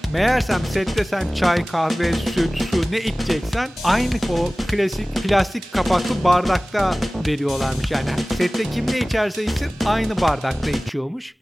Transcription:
0.04 analog synth bass D1, kick, ride
0.17 analog synth bass D1, ride
0.28 ride
0.40 analog synth bass D1, kick
0.51 analog synth bass D1, snare, ride
0.64 snare
0.74 ride
0.86 analog synth bass D1, snare
0.97 kick, ride
1.20 analog synth bass D1, ride
1.44 snare, ride
1.57 analog synth bass A1, kick
1.67 ride
1.90 snare, ride
2.03 analog synth bass D1, snare
2.13 snare, ride
2.26 analog synth bass D1, snare, ride
2.37 analog synth bass D1, snare, ride
2.60 snare, ride
2.72 analog synth bass D1, snare, ride
2.83 kick, ride
2.97 ride
3.06 analog synth bass D1, ride
3.19 snare
3.29 snare, ride
3.42 analog synth bass A1
3.53 kick, ride
3.66 ride
3.76 analog synth bass D1, open hi-hat
3.88 analog synth bass D1, snare
4.00 ride
4.12 analog synth bass D1, kick
4.23 analog synth bass D1, snare, ride
4.35 snare
4.46 ride
4.58 analog synth bass D1, snare
4.69 kick, ride
4.92 analog synth bass D1, ride
5.16 snare, ride
5.29 analog synth bass A1, kick
5.39 kick, ride
5.52 ride
5.62 ride
5.75 analog synth bass D1, snare
5.85 snare, ride
5.92 snare, ride
5.98 analog synth bass D1, snare, ride
6.04 snare, ride
6.08 analog synth bass D1, snare, ride
6.32 ride
6.44 analog synth bass D1, snare
6.55 kick, ride
6.68 ride
6.78 analog synth bass D1, ride
6.91 snare
7.02 snare, ride
7.14 analog synth bass A1
7.25 kick, ride
7.38 ride
7.48 analog synth bass D1, open hi-hat
7.61 analog synth bass D1, snare
7.72 ride
7.84 analog synth bass D1, kick
7.94 analog synth bass D1, snare, ride
8.07 snare
8.18 snare, ride
8.30 analog synth bass D1, snare, ride
8.41 snare, ride
8.54 snare, ride
8.64 analog synth bass D1, ride
8.88 snare, ride
9.01 analog synth bass A1, kick
9.10 kick, ride
9.34 ride
9.47 analog synth bass D1, snare
9.56 kick, ride
9.70 analog synth bass D1, ride
9.80 analog synth bass D1, snare, ride
10.04 ride
10.17 analog synth bass D1, snare
10.28 kick, ride
10.41 ride
10.51 analog synth bass D1, ride
10.63 snare
10.73 snare, ride

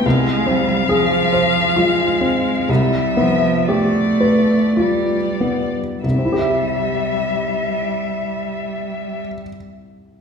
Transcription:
0.05 grand piano C2, cello G#3, violin F5
0.46 cello G3, grand piano C4
0.89 cello F3, grand piano G#4
1.33 grand piano C5
1.76 cello G#3, grand piano F4
2.21 grand piano C4
2.69 grand piano C2, cello G3, violin E5
3.17 cello F3, grand piano B3
3.69 cello A3, grand piano G4, violin D5
4.21 grand piano B4
4.77 cello G3, grand piano F4, violin D5
5.41 grand piano B3
6.03 grand piano C2, cello G3, violin E5
6.11 grand piano C3
6.18 grand piano C4
6.25 grand piano E4
6.32 grand piano G4
6.39 grand piano E5

